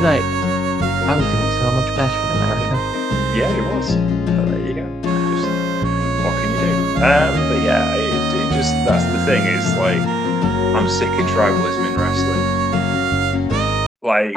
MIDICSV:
0, 0, Header, 1, 4, 480
1, 0, Start_track
1, 0, Tempo, 769231
1, 744, Time_signature, 4, 2, 24, 8
1, 8652, End_track
2, 0, Start_track
2, 0, Title_t, "Harmonica"
2, 0, Program_c, 0, 22
2, 0, Note_on_c, 0, 73, 88
2, 506, Note_off_c, 0, 73, 0
2, 510, Note_on_c, 0, 77, 96
2, 754, Note_on_c, 0, 75, 100
2, 764, Note_off_c, 0, 77, 0
2, 1230, Note_off_c, 0, 75, 0
2, 1234, Note_on_c, 0, 75, 95
2, 1710, Note_on_c, 0, 72, 78
2, 1720, Note_off_c, 0, 75, 0
2, 2429, Note_off_c, 0, 72, 0
2, 3159, Note_on_c, 0, 73, 76
2, 3397, Note_on_c, 0, 72, 81
2, 3407, Note_off_c, 0, 73, 0
2, 3632, Note_off_c, 0, 72, 0
2, 3647, Note_on_c, 0, 73, 89
2, 4357, Note_on_c, 0, 77, 93
2, 4366, Note_off_c, 0, 73, 0
2, 4605, Note_on_c, 0, 75, 104
2, 4614, Note_off_c, 0, 77, 0
2, 5324, Note_on_c, 0, 78, 102
2, 5333, Note_off_c, 0, 75, 0
2, 5555, Note_off_c, 0, 78, 0
2, 5566, Note_on_c, 0, 77, 93
2, 6251, Note_off_c, 0, 77, 0
2, 6277, Note_on_c, 0, 70, 74
2, 6495, Note_off_c, 0, 70, 0
2, 6512, Note_on_c, 0, 70, 87
2, 6991, Note_on_c, 0, 73, 86
2, 7000, Note_off_c, 0, 70, 0
2, 7468, Note_off_c, 0, 73, 0
2, 7473, Note_on_c, 0, 73, 88
2, 7955, Note_on_c, 0, 77, 107
2, 7965, Note_off_c, 0, 73, 0
2, 8324, Note_off_c, 0, 77, 0
2, 8430, Note_on_c, 0, 75, 104
2, 8652, Note_off_c, 0, 75, 0
2, 8652, End_track
3, 0, Start_track
3, 0, Title_t, "Steel-string acoustic guitar"
3, 0, Program_c, 1, 25
3, 16, Note_on_c, 1, 54, 50
3, 20, Note_on_c, 1, 61, 54
3, 23, Note_on_c, 1, 66, 58
3, 28, Note_on_c, 1, 70, 63
3, 252, Note_off_c, 1, 54, 0
3, 255, Note_off_c, 1, 66, 0
3, 256, Note_off_c, 1, 61, 0
3, 259, Note_off_c, 1, 70, 0
3, 259, Note_on_c, 1, 54, 73
3, 262, Note_on_c, 1, 66, 82
3, 263, Note_on_c, 1, 61, 75
3, 267, Note_on_c, 1, 70, 72
3, 488, Note_off_c, 1, 54, 0
3, 492, Note_off_c, 1, 61, 0
3, 495, Note_on_c, 1, 54, 61
3, 496, Note_off_c, 1, 66, 0
3, 500, Note_on_c, 1, 61, 57
3, 501, Note_off_c, 1, 70, 0
3, 504, Note_on_c, 1, 66, 65
3, 508, Note_on_c, 1, 70, 66
3, 623, Note_off_c, 1, 70, 0
3, 629, Note_off_c, 1, 66, 0
3, 630, Note_on_c, 1, 70, 52
3, 632, Note_off_c, 1, 54, 0
3, 634, Note_off_c, 1, 61, 0
3, 636, Note_on_c, 1, 66, 44
3, 643, Note_on_c, 1, 61, 41
3, 741, Note_off_c, 1, 61, 0
3, 741, Note_off_c, 1, 70, 0
3, 741, Note_on_c, 1, 56, 70
3, 744, Note_off_c, 1, 66, 0
3, 744, Note_on_c, 1, 60, 71
3, 746, Note_on_c, 1, 63, 76
3, 750, Note_on_c, 1, 70, 76
3, 866, Note_off_c, 1, 70, 0
3, 873, Note_off_c, 1, 63, 0
3, 874, Note_on_c, 1, 70, 49
3, 875, Note_off_c, 1, 56, 0
3, 876, Note_off_c, 1, 60, 0
3, 881, Note_on_c, 1, 63, 49
3, 885, Note_on_c, 1, 60, 38
3, 1215, Note_off_c, 1, 60, 0
3, 1217, Note_off_c, 1, 63, 0
3, 1220, Note_on_c, 1, 56, 67
3, 1221, Note_off_c, 1, 70, 0
3, 1223, Note_on_c, 1, 60, 76
3, 1225, Note_on_c, 1, 63, 77
3, 1229, Note_on_c, 1, 70, 86
3, 1446, Note_off_c, 1, 56, 0
3, 1454, Note_off_c, 1, 60, 0
3, 1454, Note_on_c, 1, 56, 64
3, 1456, Note_off_c, 1, 63, 0
3, 1461, Note_off_c, 1, 70, 0
3, 1462, Note_on_c, 1, 60, 58
3, 1464, Note_on_c, 1, 63, 56
3, 1468, Note_on_c, 1, 70, 67
3, 1823, Note_off_c, 1, 70, 0
3, 1830, Note_off_c, 1, 63, 0
3, 1830, Note_on_c, 1, 70, 51
3, 1832, Note_off_c, 1, 56, 0
3, 1834, Note_off_c, 1, 60, 0
3, 1838, Note_on_c, 1, 63, 46
3, 1842, Note_on_c, 1, 60, 41
3, 1933, Note_off_c, 1, 60, 0
3, 1935, Note_off_c, 1, 63, 0
3, 1936, Note_on_c, 1, 56, 53
3, 1939, Note_off_c, 1, 70, 0
3, 1940, Note_on_c, 1, 60, 60
3, 1943, Note_on_c, 1, 63, 56
3, 1947, Note_on_c, 1, 70, 64
3, 2170, Note_off_c, 1, 56, 0
3, 2173, Note_off_c, 1, 60, 0
3, 2177, Note_off_c, 1, 63, 0
3, 2177, Note_on_c, 1, 56, 73
3, 2179, Note_off_c, 1, 70, 0
3, 2180, Note_on_c, 1, 60, 68
3, 2185, Note_on_c, 1, 63, 69
3, 2187, Note_on_c, 1, 70, 70
3, 2302, Note_off_c, 1, 70, 0
3, 2309, Note_on_c, 1, 70, 54
3, 2311, Note_off_c, 1, 63, 0
3, 2314, Note_off_c, 1, 56, 0
3, 2315, Note_off_c, 1, 60, 0
3, 2319, Note_on_c, 1, 63, 45
3, 2322, Note_on_c, 1, 60, 42
3, 2416, Note_on_c, 1, 53, 65
3, 2417, Note_off_c, 1, 60, 0
3, 2419, Note_on_c, 1, 56, 69
3, 2421, Note_off_c, 1, 63, 0
3, 2422, Note_off_c, 1, 70, 0
3, 2423, Note_on_c, 1, 61, 66
3, 2425, Note_on_c, 1, 65, 70
3, 2539, Note_off_c, 1, 65, 0
3, 2545, Note_off_c, 1, 61, 0
3, 2546, Note_on_c, 1, 65, 58
3, 2553, Note_off_c, 1, 53, 0
3, 2553, Note_on_c, 1, 61, 56
3, 2555, Note_off_c, 1, 56, 0
3, 2561, Note_on_c, 1, 56, 44
3, 2658, Note_off_c, 1, 61, 0
3, 2659, Note_off_c, 1, 56, 0
3, 2660, Note_off_c, 1, 65, 0
3, 2661, Note_on_c, 1, 46, 81
3, 2662, Note_on_c, 1, 53, 83
3, 2666, Note_on_c, 1, 56, 79
3, 2666, Note_on_c, 1, 61, 83
3, 2668, Note_on_c, 1, 65, 95
3, 2779, Note_off_c, 1, 65, 0
3, 2786, Note_off_c, 1, 61, 0
3, 2786, Note_on_c, 1, 65, 58
3, 2791, Note_off_c, 1, 56, 0
3, 2793, Note_on_c, 1, 61, 51
3, 2796, Note_off_c, 1, 46, 0
3, 2796, Note_off_c, 1, 53, 0
3, 2798, Note_on_c, 1, 56, 41
3, 3135, Note_off_c, 1, 61, 0
3, 3136, Note_off_c, 1, 56, 0
3, 3138, Note_off_c, 1, 65, 0
3, 3138, Note_on_c, 1, 46, 70
3, 3141, Note_on_c, 1, 53, 77
3, 3143, Note_on_c, 1, 61, 77
3, 3144, Note_on_c, 1, 56, 74
3, 3145, Note_on_c, 1, 65, 85
3, 3368, Note_off_c, 1, 53, 0
3, 3374, Note_off_c, 1, 56, 0
3, 3375, Note_on_c, 1, 53, 59
3, 3377, Note_off_c, 1, 61, 0
3, 3380, Note_off_c, 1, 65, 0
3, 3382, Note_on_c, 1, 56, 64
3, 3383, Note_off_c, 1, 46, 0
3, 3384, Note_on_c, 1, 61, 64
3, 3388, Note_on_c, 1, 65, 63
3, 3739, Note_off_c, 1, 65, 0
3, 3747, Note_on_c, 1, 65, 55
3, 3748, Note_off_c, 1, 61, 0
3, 3753, Note_off_c, 1, 53, 0
3, 3755, Note_off_c, 1, 56, 0
3, 3755, Note_on_c, 1, 61, 47
3, 3762, Note_on_c, 1, 56, 45
3, 3853, Note_off_c, 1, 56, 0
3, 3856, Note_off_c, 1, 61, 0
3, 3857, Note_on_c, 1, 53, 62
3, 3860, Note_on_c, 1, 56, 60
3, 3861, Note_off_c, 1, 65, 0
3, 3864, Note_on_c, 1, 61, 58
3, 3867, Note_on_c, 1, 65, 64
3, 4094, Note_off_c, 1, 53, 0
3, 4097, Note_off_c, 1, 56, 0
3, 4098, Note_off_c, 1, 61, 0
3, 4098, Note_on_c, 1, 46, 66
3, 4100, Note_off_c, 1, 65, 0
3, 4101, Note_on_c, 1, 53, 70
3, 4105, Note_on_c, 1, 56, 73
3, 4105, Note_on_c, 1, 61, 83
3, 4108, Note_on_c, 1, 65, 80
3, 4220, Note_off_c, 1, 65, 0
3, 4224, Note_off_c, 1, 61, 0
3, 4227, Note_on_c, 1, 65, 50
3, 4231, Note_off_c, 1, 56, 0
3, 4231, Note_on_c, 1, 61, 44
3, 4235, Note_off_c, 1, 46, 0
3, 4236, Note_off_c, 1, 53, 0
3, 4239, Note_on_c, 1, 56, 41
3, 4336, Note_off_c, 1, 56, 0
3, 4338, Note_off_c, 1, 61, 0
3, 4339, Note_on_c, 1, 53, 57
3, 4341, Note_off_c, 1, 65, 0
3, 4343, Note_on_c, 1, 56, 59
3, 4346, Note_on_c, 1, 61, 60
3, 4350, Note_on_c, 1, 65, 70
3, 4460, Note_off_c, 1, 65, 0
3, 4467, Note_off_c, 1, 61, 0
3, 4467, Note_on_c, 1, 65, 54
3, 4472, Note_off_c, 1, 56, 0
3, 4475, Note_off_c, 1, 53, 0
3, 4475, Note_on_c, 1, 61, 49
3, 4480, Note_on_c, 1, 56, 46
3, 4574, Note_off_c, 1, 61, 0
3, 4576, Note_on_c, 1, 51, 65
3, 4578, Note_off_c, 1, 56, 0
3, 4580, Note_on_c, 1, 58, 76
3, 4581, Note_off_c, 1, 65, 0
3, 4582, Note_on_c, 1, 61, 80
3, 4587, Note_on_c, 1, 66, 84
3, 4705, Note_off_c, 1, 66, 0
3, 4713, Note_on_c, 1, 66, 52
3, 4714, Note_off_c, 1, 51, 0
3, 4714, Note_off_c, 1, 61, 0
3, 4716, Note_off_c, 1, 58, 0
3, 4722, Note_on_c, 1, 61, 42
3, 4725, Note_on_c, 1, 58, 39
3, 5054, Note_off_c, 1, 58, 0
3, 5055, Note_off_c, 1, 61, 0
3, 5059, Note_on_c, 1, 51, 71
3, 5060, Note_off_c, 1, 66, 0
3, 5062, Note_on_c, 1, 58, 80
3, 5063, Note_on_c, 1, 61, 79
3, 5067, Note_on_c, 1, 66, 88
3, 5291, Note_off_c, 1, 51, 0
3, 5297, Note_off_c, 1, 58, 0
3, 5298, Note_off_c, 1, 61, 0
3, 5298, Note_on_c, 1, 51, 60
3, 5302, Note_off_c, 1, 66, 0
3, 5304, Note_on_c, 1, 58, 62
3, 5305, Note_on_c, 1, 61, 64
3, 5310, Note_on_c, 1, 66, 60
3, 5533, Note_off_c, 1, 58, 0
3, 5534, Note_on_c, 1, 41, 65
3, 5538, Note_off_c, 1, 51, 0
3, 5538, Note_on_c, 1, 48, 76
3, 5540, Note_on_c, 1, 53, 73
3, 5541, Note_off_c, 1, 61, 0
3, 5541, Note_off_c, 1, 66, 0
3, 5541, Note_on_c, 1, 58, 77
3, 5543, Note_on_c, 1, 65, 83
3, 5544, Note_on_c, 1, 60, 82
3, 5660, Note_off_c, 1, 65, 0
3, 5667, Note_off_c, 1, 60, 0
3, 5668, Note_on_c, 1, 65, 56
3, 5671, Note_off_c, 1, 58, 0
3, 5673, Note_off_c, 1, 41, 0
3, 5673, Note_off_c, 1, 53, 0
3, 5674, Note_off_c, 1, 48, 0
3, 5674, Note_on_c, 1, 60, 50
3, 5679, Note_on_c, 1, 58, 42
3, 5680, Note_on_c, 1, 53, 44
3, 5770, Note_off_c, 1, 53, 0
3, 5773, Note_off_c, 1, 58, 0
3, 5777, Note_on_c, 1, 53, 53
3, 5780, Note_off_c, 1, 60, 0
3, 5780, Note_on_c, 1, 58, 59
3, 5781, Note_off_c, 1, 65, 0
3, 5788, Note_on_c, 1, 60, 62
3, 5789, Note_on_c, 1, 65, 57
3, 6013, Note_off_c, 1, 53, 0
3, 6014, Note_off_c, 1, 58, 0
3, 6016, Note_off_c, 1, 60, 0
3, 6016, Note_on_c, 1, 41, 72
3, 6018, Note_off_c, 1, 65, 0
3, 6018, Note_on_c, 1, 48, 72
3, 6021, Note_on_c, 1, 53, 74
3, 6021, Note_on_c, 1, 58, 78
3, 6023, Note_on_c, 1, 60, 81
3, 6026, Note_on_c, 1, 65, 85
3, 6249, Note_off_c, 1, 53, 0
3, 6255, Note_off_c, 1, 58, 0
3, 6256, Note_on_c, 1, 53, 63
3, 6261, Note_off_c, 1, 41, 0
3, 6261, Note_off_c, 1, 60, 0
3, 6262, Note_off_c, 1, 48, 0
3, 6263, Note_on_c, 1, 58, 69
3, 6266, Note_off_c, 1, 65, 0
3, 6268, Note_on_c, 1, 60, 74
3, 6273, Note_on_c, 1, 65, 77
3, 6383, Note_off_c, 1, 65, 0
3, 6389, Note_off_c, 1, 58, 0
3, 6389, Note_off_c, 1, 60, 0
3, 6390, Note_on_c, 1, 65, 55
3, 6393, Note_off_c, 1, 53, 0
3, 6396, Note_on_c, 1, 60, 55
3, 6397, Note_on_c, 1, 58, 49
3, 6401, Note_on_c, 1, 53, 49
3, 6497, Note_off_c, 1, 58, 0
3, 6498, Note_on_c, 1, 42, 71
3, 6499, Note_off_c, 1, 53, 0
3, 6500, Note_on_c, 1, 49, 76
3, 6502, Note_off_c, 1, 65, 0
3, 6502, Note_on_c, 1, 54, 76
3, 6503, Note_off_c, 1, 60, 0
3, 6504, Note_on_c, 1, 58, 81
3, 6505, Note_on_c, 1, 61, 76
3, 6506, Note_on_c, 1, 66, 85
3, 6726, Note_off_c, 1, 54, 0
3, 6733, Note_off_c, 1, 58, 0
3, 6733, Note_off_c, 1, 61, 0
3, 6734, Note_on_c, 1, 54, 50
3, 6738, Note_off_c, 1, 66, 0
3, 6740, Note_on_c, 1, 58, 56
3, 6741, Note_on_c, 1, 61, 54
3, 6742, Note_off_c, 1, 42, 0
3, 6743, Note_off_c, 1, 49, 0
3, 6745, Note_on_c, 1, 66, 61
3, 6975, Note_off_c, 1, 54, 0
3, 6979, Note_off_c, 1, 58, 0
3, 6980, Note_off_c, 1, 61, 0
3, 6980, Note_on_c, 1, 49, 68
3, 6981, Note_off_c, 1, 66, 0
3, 6982, Note_on_c, 1, 42, 69
3, 6983, Note_on_c, 1, 54, 72
3, 6987, Note_on_c, 1, 58, 75
3, 6988, Note_on_c, 1, 61, 77
3, 6989, Note_on_c, 1, 66, 80
3, 7207, Note_off_c, 1, 54, 0
3, 7212, Note_off_c, 1, 58, 0
3, 7214, Note_on_c, 1, 54, 56
3, 7216, Note_off_c, 1, 61, 0
3, 7219, Note_off_c, 1, 66, 0
3, 7219, Note_on_c, 1, 58, 60
3, 7223, Note_off_c, 1, 42, 0
3, 7223, Note_off_c, 1, 49, 0
3, 7224, Note_on_c, 1, 61, 61
3, 7227, Note_on_c, 1, 66, 68
3, 7336, Note_off_c, 1, 66, 0
3, 7338, Note_off_c, 1, 61, 0
3, 7343, Note_off_c, 1, 58, 0
3, 7343, Note_on_c, 1, 66, 54
3, 7346, Note_off_c, 1, 54, 0
3, 7346, Note_on_c, 1, 61, 45
3, 7351, Note_on_c, 1, 58, 47
3, 7354, Note_on_c, 1, 54, 43
3, 7583, Note_off_c, 1, 66, 0
3, 7585, Note_off_c, 1, 61, 0
3, 7590, Note_on_c, 1, 66, 50
3, 7592, Note_on_c, 1, 61, 48
3, 7593, Note_off_c, 1, 58, 0
3, 7595, Note_off_c, 1, 54, 0
3, 7600, Note_on_c, 1, 58, 44
3, 7603, Note_on_c, 1, 54, 39
3, 7689, Note_off_c, 1, 54, 0
3, 7692, Note_off_c, 1, 58, 0
3, 7697, Note_on_c, 1, 54, 56
3, 7698, Note_off_c, 1, 61, 0
3, 7700, Note_on_c, 1, 58, 63
3, 7701, Note_off_c, 1, 66, 0
3, 7705, Note_on_c, 1, 61, 61
3, 7709, Note_on_c, 1, 66, 58
3, 7936, Note_off_c, 1, 54, 0
3, 7937, Note_off_c, 1, 58, 0
3, 7938, Note_off_c, 1, 61, 0
3, 7938, Note_on_c, 1, 42, 70
3, 7940, Note_off_c, 1, 66, 0
3, 7941, Note_on_c, 1, 49, 78
3, 7944, Note_on_c, 1, 54, 73
3, 7944, Note_on_c, 1, 58, 79
3, 7945, Note_on_c, 1, 61, 71
3, 7948, Note_on_c, 1, 66, 82
3, 8063, Note_off_c, 1, 66, 0
3, 8067, Note_off_c, 1, 61, 0
3, 8069, Note_off_c, 1, 58, 0
3, 8070, Note_on_c, 1, 66, 54
3, 8072, Note_off_c, 1, 54, 0
3, 8073, Note_off_c, 1, 42, 0
3, 8074, Note_off_c, 1, 49, 0
3, 8074, Note_on_c, 1, 61, 50
3, 8077, Note_on_c, 1, 58, 45
3, 8079, Note_on_c, 1, 54, 45
3, 8306, Note_off_c, 1, 66, 0
3, 8309, Note_off_c, 1, 61, 0
3, 8314, Note_off_c, 1, 58, 0
3, 8314, Note_on_c, 1, 66, 54
3, 8316, Note_on_c, 1, 61, 47
3, 8317, Note_off_c, 1, 54, 0
3, 8322, Note_on_c, 1, 58, 44
3, 8325, Note_on_c, 1, 54, 42
3, 8420, Note_off_c, 1, 54, 0
3, 8422, Note_off_c, 1, 58, 0
3, 8422, Note_off_c, 1, 66, 0
3, 8422, Note_on_c, 1, 56, 73
3, 8424, Note_off_c, 1, 61, 0
3, 8425, Note_on_c, 1, 60, 80
3, 8427, Note_on_c, 1, 63, 78
3, 8430, Note_on_c, 1, 70, 87
3, 8652, Note_off_c, 1, 56, 0
3, 8652, Note_off_c, 1, 60, 0
3, 8652, Note_off_c, 1, 63, 0
3, 8652, Note_off_c, 1, 70, 0
3, 8652, End_track
4, 0, Start_track
4, 0, Title_t, "Fingered electric bass"
4, 0, Program_c, 2, 33
4, 0, Note_on_c, 2, 30, 90
4, 477, Note_off_c, 2, 30, 0
4, 501, Note_on_c, 2, 30, 82
4, 724, Note_off_c, 2, 30, 0
4, 740, Note_on_c, 2, 32, 100
4, 1438, Note_off_c, 2, 32, 0
4, 1463, Note_on_c, 2, 32, 85
4, 1812, Note_off_c, 2, 32, 0
4, 1944, Note_on_c, 2, 36, 83
4, 2401, Note_off_c, 2, 36, 0
4, 2430, Note_on_c, 2, 34, 87
4, 3604, Note_off_c, 2, 34, 0
4, 3631, Note_on_c, 2, 34, 92
4, 4324, Note_off_c, 2, 34, 0
4, 4349, Note_on_c, 2, 37, 84
4, 4569, Note_off_c, 2, 37, 0
4, 4588, Note_on_c, 2, 39, 96
4, 5282, Note_off_c, 2, 39, 0
4, 5306, Note_on_c, 2, 39, 89
4, 5527, Note_off_c, 2, 39, 0
4, 5548, Note_on_c, 2, 41, 87
4, 5768, Note_off_c, 2, 41, 0
4, 5790, Note_on_c, 2, 44, 80
4, 6483, Note_off_c, 2, 44, 0
4, 6512, Note_on_c, 2, 30, 89
4, 7443, Note_off_c, 2, 30, 0
4, 7468, Note_on_c, 2, 30, 99
4, 8160, Note_off_c, 2, 30, 0
4, 8185, Note_on_c, 2, 30, 83
4, 8404, Note_off_c, 2, 30, 0
4, 8427, Note_on_c, 2, 32, 100
4, 8652, Note_off_c, 2, 32, 0
4, 8652, End_track
0, 0, End_of_file